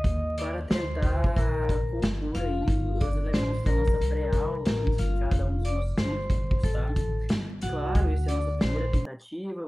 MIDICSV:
0, 0, Header, 1, 5, 480
1, 0, Start_track
1, 0, Tempo, 659341
1, 31, Time_signature, 4, 2, 24, 8
1, 6591, End_track
2, 0, Start_track
2, 0, Title_t, "Vibraphone"
2, 0, Program_c, 0, 11
2, 0, Note_on_c, 0, 75, 93
2, 0, Note_on_c, 0, 87, 83
2, 241, Note_off_c, 0, 75, 0
2, 244, Note_off_c, 0, 87, 0
2, 276, Note_on_c, 0, 74, 90
2, 281, Note_on_c, 0, 86, 73
2, 382, Note_off_c, 0, 74, 0
2, 386, Note_off_c, 0, 86, 0
2, 514, Note_on_c, 0, 72, 79
2, 519, Note_on_c, 0, 84, 58
2, 966, Note_off_c, 0, 84, 0
2, 994, Note_on_c, 0, 70, 68
2, 997, Note_on_c, 0, 82, 56
2, 1007, Note_off_c, 0, 72, 0
2, 1443, Note_off_c, 0, 70, 0
2, 1445, Note_off_c, 0, 82, 0
2, 1709, Note_on_c, 0, 77, 95
2, 1716, Note_on_c, 0, 65, 75
2, 2164, Note_off_c, 0, 65, 0
2, 2189, Note_on_c, 0, 74, 86
2, 2196, Note_on_c, 0, 86, 69
2, 2204, Note_off_c, 0, 77, 0
2, 2417, Note_off_c, 0, 86, 0
2, 2425, Note_on_c, 0, 72, 87
2, 2432, Note_on_c, 0, 84, 60
2, 2437, Note_off_c, 0, 74, 0
2, 2654, Note_off_c, 0, 84, 0
2, 2669, Note_on_c, 0, 70, 87
2, 2673, Note_on_c, 0, 82, 64
2, 2675, Note_off_c, 0, 72, 0
2, 3603, Note_off_c, 0, 82, 0
2, 3631, Note_on_c, 0, 77, 86
2, 3635, Note_on_c, 0, 65, 70
2, 3659, Note_off_c, 0, 70, 0
2, 4084, Note_off_c, 0, 65, 0
2, 4110, Note_on_c, 0, 74, 85
2, 4114, Note_on_c, 0, 86, 65
2, 4125, Note_off_c, 0, 77, 0
2, 4219, Note_off_c, 0, 74, 0
2, 4222, Note_off_c, 0, 86, 0
2, 4352, Note_on_c, 0, 72, 79
2, 4355, Note_on_c, 0, 84, 60
2, 4804, Note_off_c, 0, 84, 0
2, 4834, Note_on_c, 0, 69, 72
2, 4835, Note_on_c, 0, 81, 52
2, 4846, Note_off_c, 0, 72, 0
2, 5283, Note_off_c, 0, 69, 0
2, 5284, Note_off_c, 0, 81, 0
2, 5551, Note_on_c, 0, 66, 83
2, 5551, Note_on_c, 0, 78, 95
2, 6002, Note_off_c, 0, 66, 0
2, 6029, Note_on_c, 0, 74, 91
2, 6031, Note_on_c, 0, 86, 66
2, 6045, Note_off_c, 0, 78, 0
2, 6254, Note_off_c, 0, 86, 0
2, 6269, Note_on_c, 0, 72, 85
2, 6271, Note_on_c, 0, 84, 60
2, 6277, Note_off_c, 0, 74, 0
2, 6591, Note_off_c, 0, 72, 0
2, 6591, Note_off_c, 0, 84, 0
2, 6591, End_track
3, 0, Start_track
3, 0, Title_t, "Upright bass"
3, 0, Program_c, 1, 32
3, 31, Note_on_c, 1, 39, 113
3, 487, Note_off_c, 1, 39, 0
3, 513, Note_on_c, 1, 38, 93
3, 880, Note_off_c, 1, 38, 0
3, 994, Note_on_c, 1, 34, 77
3, 1449, Note_off_c, 1, 34, 0
3, 1472, Note_on_c, 1, 31, 80
3, 1700, Note_off_c, 1, 31, 0
3, 1712, Note_on_c, 1, 29, 81
3, 1940, Note_off_c, 1, 29, 0
3, 1949, Note_on_c, 1, 31, 100
3, 2406, Note_off_c, 1, 31, 0
3, 2433, Note_on_c, 1, 33, 87
3, 2660, Note_off_c, 1, 33, 0
3, 2666, Note_on_c, 1, 34, 78
3, 2896, Note_off_c, 1, 34, 0
3, 2917, Note_on_c, 1, 36, 81
3, 3370, Note_off_c, 1, 36, 0
3, 3396, Note_on_c, 1, 33, 85
3, 3621, Note_off_c, 1, 33, 0
3, 3633, Note_on_c, 1, 31, 90
3, 3860, Note_off_c, 1, 31, 0
3, 3870, Note_on_c, 1, 29, 96
3, 4326, Note_off_c, 1, 29, 0
3, 4352, Note_on_c, 1, 31, 87
3, 4720, Note_off_c, 1, 31, 0
3, 4831, Note_on_c, 1, 33, 74
3, 5287, Note_off_c, 1, 33, 0
3, 5314, Note_on_c, 1, 31, 87
3, 5540, Note_off_c, 1, 31, 0
3, 5552, Note_on_c, 1, 36, 82
3, 5780, Note_off_c, 1, 36, 0
3, 5789, Note_on_c, 1, 38, 99
3, 6246, Note_off_c, 1, 38, 0
3, 6272, Note_on_c, 1, 34, 82
3, 6591, Note_off_c, 1, 34, 0
3, 6591, End_track
4, 0, Start_track
4, 0, Title_t, "Muted upright bass strokes"
4, 904, Note_on_c, 9, 29, 46
4, 977, Note_off_c, 9, 29, 0
4, 4742, Note_on_c, 9, 29, 41
4, 4814, Note_off_c, 9, 29, 0
4, 6591, End_track
5, 0, Start_track
5, 0, Title_t, "Drums"
5, 31, Note_on_c, 9, 36, 97
5, 32, Note_on_c, 9, 42, 85
5, 103, Note_off_c, 9, 36, 0
5, 105, Note_off_c, 9, 42, 0
5, 274, Note_on_c, 9, 42, 78
5, 346, Note_off_c, 9, 42, 0
5, 515, Note_on_c, 9, 38, 102
5, 518, Note_on_c, 9, 42, 83
5, 588, Note_off_c, 9, 38, 0
5, 591, Note_off_c, 9, 42, 0
5, 747, Note_on_c, 9, 36, 86
5, 751, Note_on_c, 9, 42, 70
5, 820, Note_off_c, 9, 36, 0
5, 824, Note_off_c, 9, 42, 0
5, 903, Note_on_c, 9, 36, 95
5, 976, Note_off_c, 9, 36, 0
5, 994, Note_on_c, 9, 36, 87
5, 1002, Note_on_c, 9, 42, 74
5, 1067, Note_off_c, 9, 36, 0
5, 1075, Note_off_c, 9, 42, 0
5, 1231, Note_on_c, 9, 36, 73
5, 1236, Note_on_c, 9, 42, 65
5, 1304, Note_off_c, 9, 36, 0
5, 1309, Note_off_c, 9, 42, 0
5, 1472, Note_on_c, 9, 42, 84
5, 1481, Note_on_c, 9, 38, 118
5, 1545, Note_off_c, 9, 42, 0
5, 1554, Note_off_c, 9, 38, 0
5, 1708, Note_on_c, 9, 42, 70
5, 1781, Note_off_c, 9, 42, 0
5, 1949, Note_on_c, 9, 36, 97
5, 1950, Note_on_c, 9, 42, 84
5, 2022, Note_off_c, 9, 36, 0
5, 2023, Note_off_c, 9, 42, 0
5, 2191, Note_on_c, 9, 42, 68
5, 2193, Note_on_c, 9, 36, 91
5, 2264, Note_off_c, 9, 42, 0
5, 2266, Note_off_c, 9, 36, 0
5, 2430, Note_on_c, 9, 38, 109
5, 2432, Note_on_c, 9, 42, 75
5, 2502, Note_off_c, 9, 38, 0
5, 2505, Note_off_c, 9, 42, 0
5, 2665, Note_on_c, 9, 36, 83
5, 2667, Note_on_c, 9, 42, 73
5, 2738, Note_off_c, 9, 36, 0
5, 2740, Note_off_c, 9, 42, 0
5, 2821, Note_on_c, 9, 36, 88
5, 2893, Note_off_c, 9, 36, 0
5, 2922, Note_on_c, 9, 42, 78
5, 2995, Note_off_c, 9, 42, 0
5, 3150, Note_on_c, 9, 36, 76
5, 3152, Note_on_c, 9, 42, 62
5, 3222, Note_off_c, 9, 36, 0
5, 3225, Note_off_c, 9, 42, 0
5, 3389, Note_on_c, 9, 42, 81
5, 3398, Note_on_c, 9, 38, 114
5, 3462, Note_off_c, 9, 42, 0
5, 3471, Note_off_c, 9, 38, 0
5, 3546, Note_on_c, 9, 36, 80
5, 3618, Note_off_c, 9, 36, 0
5, 3627, Note_on_c, 9, 42, 67
5, 3700, Note_off_c, 9, 42, 0
5, 3868, Note_on_c, 9, 36, 104
5, 3869, Note_on_c, 9, 42, 85
5, 3941, Note_off_c, 9, 36, 0
5, 3942, Note_off_c, 9, 42, 0
5, 4111, Note_on_c, 9, 42, 66
5, 4184, Note_off_c, 9, 42, 0
5, 4350, Note_on_c, 9, 38, 107
5, 4353, Note_on_c, 9, 42, 74
5, 4423, Note_off_c, 9, 38, 0
5, 4426, Note_off_c, 9, 42, 0
5, 4585, Note_on_c, 9, 36, 85
5, 4589, Note_on_c, 9, 42, 75
5, 4658, Note_off_c, 9, 36, 0
5, 4662, Note_off_c, 9, 42, 0
5, 4740, Note_on_c, 9, 36, 88
5, 4813, Note_off_c, 9, 36, 0
5, 4831, Note_on_c, 9, 36, 88
5, 4837, Note_on_c, 9, 42, 77
5, 4903, Note_off_c, 9, 36, 0
5, 4910, Note_off_c, 9, 42, 0
5, 5069, Note_on_c, 9, 36, 83
5, 5070, Note_on_c, 9, 42, 67
5, 5141, Note_off_c, 9, 36, 0
5, 5143, Note_off_c, 9, 42, 0
5, 5306, Note_on_c, 9, 42, 83
5, 5315, Note_on_c, 9, 38, 105
5, 5379, Note_off_c, 9, 42, 0
5, 5388, Note_off_c, 9, 38, 0
5, 5543, Note_on_c, 9, 42, 68
5, 5616, Note_off_c, 9, 42, 0
5, 5788, Note_on_c, 9, 36, 97
5, 5789, Note_on_c, 9, 42, 89
5, 5861, Note_off_c, 9, 36, 0
5, 5861, Note_off_c, 9, 42, 0
5, 6032, Note_on_c, 9, 42, 69
5, 6104, Note_off_c, 9, 42, 0
5, 6268, Note_on_c, 9, 38, 108
5, 6271, Note_on_c, 9, 42, 83
5, 6341, Note_off_c, 9, 38, 0
5, 6343, Note_off_c, 9, 42, 0
5, 6504, Note_on_c, 9, 36, 79
5, 6508, Note_on_c, 9, 42, 79
5, 6576, Note_off_c, 9, 36, 0
5, 6581, Note_off_c, 9, 42, 0
5, 6591, End_track
0, 0, End_of_file